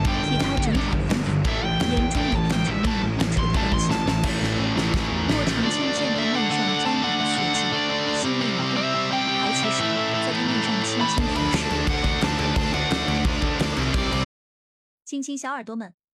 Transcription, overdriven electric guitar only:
0.09 G5
1.48 E5
1.65 G5
2.17 G5
2.35 A5
2.52 G5
2.70 E5
2.87 A5
3.39 C6
3.57 A5
3.74 C6
3.91 A5
4.09 A5
5.66 D5
6.18 E5
6.35 F#5
6.52 F#5
6.86 A5
7.04 F#5
7.36 F#5
7.72 D5
8.77 E5
9.13 G5
9.46 G5
9.64 E5
11.01 B5
11.19 A5
11.36 B5
11.55 A5
11.90 F#5
12.24 A5
12.57 A5
12.74 F#5
13.94 D5

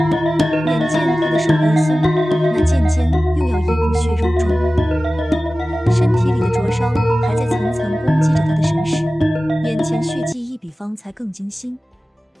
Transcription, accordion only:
0.01 E4
0.12 F#4
0.24 E4
0.38 F#4
0.63 E4 F#4
0.78 F#4
1.54 E4
1.68 D#4
4.40 D#5
4.45 B4
4.94 A#4
5.08 B4
5.20 A#4
5.30 D#5
5.42 B4
5.49 A#4 B4
5.65 A#4
6.05 B4
6.15 A#4
6.29 A#4
6.59 D#5
6.65 B4
7.03 A#4
7.28 D#4

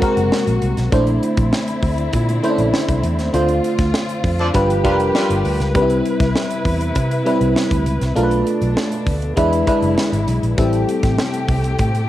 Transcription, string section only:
Already playing: C3 A#3 F#4
0.92 D3 A3 C4 E4
3.33 F4
4.54 F3 G4 B4
5.75 C3 E4
8.16 B2 A3 D4
9.36 D3 G#3 E4
10.58 C3 A3 G4

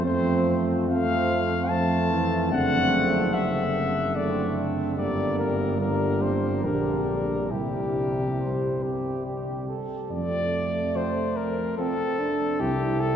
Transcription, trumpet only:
0.05 C5
0.89 F5
1.69 A5
2.52 F#5
3.34 E5
4.16 D5
4.98 D5
5.39 A#4
5.80 A#4
6.22 C5
6.64 A#4
7.51 G4
10.11 D5
10.96 C5
11.37 A#4
11.78 A4
12.60 G4
13.00 A4

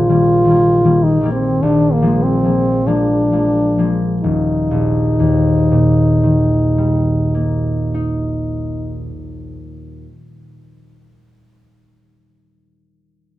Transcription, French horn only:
Already playing: F4
1.04 D#4
1.32 C4
1.63 D4
1.93 A#3
2.23 C4
2.87 D4
4.22 D#4

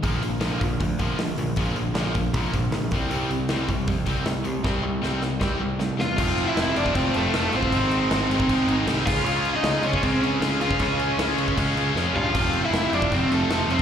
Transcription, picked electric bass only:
0.03 A#1
0.41 A#1
0.61 A#1
0.80 D2
0.99 A#1
1.19 A#1
1.38 A#1
1.56 A#1
1.76 A#1
1.94 A#1
2.33 A#1
2.53 A#1
2.71 A#1
2.91 C2
3.10 C2
3.49 C2
3.68 C2
3.87 F2
4.06 C2
4.26 C2
4.45 C2
4.64 C2
4.83 C2
5.03 C2
5.41 C2
5.61 C2
5.81 C2
6.00 E2
6.17 F1
6.57 F1
6.76 F1
6.95 F1
7.15 F1
7.34 F1
7.53 A1
7.72 G#1
8.11 G#1
8.30 G#1
8.49 G#1
8.68 G#1
8.87 C2
9.06 C#2
9.24 C#2
9.63 C#2
9.82 C#2
10.03 C#2
10.22 C#2
10.41 C#2
10.60 C#2
10.80 C#2
11.18 C#2
11.38 C#2
11.58 C#2
11.76 C#2
11.95 F2
12.14 G2
12.34 F1
12.71 F1
12.91 F1
13.11 F1
13.30 F1
13.49 F1
13.68 F1

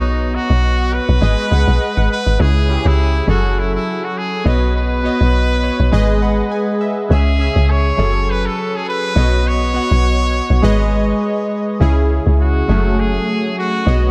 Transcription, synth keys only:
Already playing: B3 F#4 C#5 D#5
1.21 G#3 G#4 B4 D#5
1.50 G#3 G#4 B4 F#5
1.81 D#5
1.97 F#5
2.38 C#3 C#4 E4 G#4
2.68 C#3 C#4 E4 G4
2.77 G#4
3.27 F#3 C#4 G#4 A4
4.44 B3 F#4 C#5 D#5
5.03 B3 F#4 C#5 D#5
5.63 C#5
5.91 G#3 G#4 B4 D#5
6.22 F#5
6.51 G#5
6.81 E5
7.09 C#3 C#4 G#4 E5
7.38 C#3 C#4 G#4 E5
7.97 F#3 C#4 G#4 A4
9.15 B3 F#4 C#5 D#5
9.74 B3 F#4 C#5 F#5
10.62 G#3 G#4 B4 D#5
11.79 C#3 C#4 E4 G#4
12.68 F#3 A3 C#4 G#4
13.86 B3 F#4 C#5 D#5

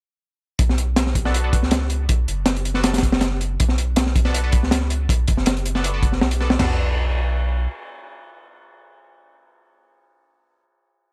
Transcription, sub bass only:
0.59 B1
1.63 C#2
2.09 B1
2.28 F#1
3.60 B1
4.62 C#2
5.09 B1
5.28 F#1
6.22 B1
6.59 B1

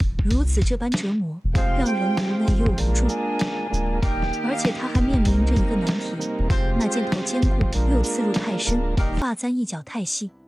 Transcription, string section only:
1.55 G#3 F4 G5
2.80 A#3 D4
4.01 D#3 A#3 G4
5.26 C3 D#4
6.49 G#3 F4 G4
7.72 A#3 D4
8.98 D#3 A#3 G4

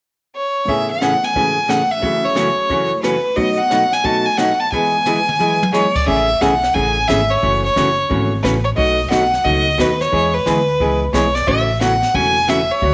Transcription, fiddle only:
0.36 C#5
0.69 E5
0.91 F#5
1.24 G#5
1.69 F#5
1.91 E5
2.25 C#5
3.03 B4
3.36 D#5
3.58 F#5
3.93 G#5
4.05 A5
4.26 G#5
4.37 F#5
4.60 A5
4.72 G#5
5.74 C#5
5.95 D5
6.08 E5
6.41 F#5
6.74 G#5
7.08 E5
7.30 C#5
7.65 C#5
8.43 B4
8.64 C#5
8.76 D#5
9.10 F#5
9.44 D#5
9.80 B4
10.01 C#5
10.34 B4
11.14 C#5
11.35 D5
11.48 E5
11.81 F#5
12.15 G#5
12.49 E5
12.71 C#5

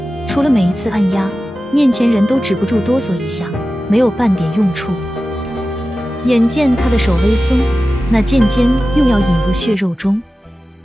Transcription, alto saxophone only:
Already playing: F4
0.73 G#4
0.94 A#4
1.56 C5
2.57 A#4
3.19 G#4
3.59 G4
6.41 G4
6.77 A#4
7.18 A#4
8.41 C5
8.81 C5
9.62 G#4

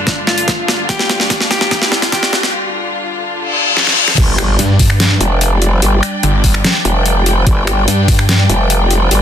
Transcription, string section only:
Already playing: G2 D3 D4 F4
4.18 G3 D4 D5 G5

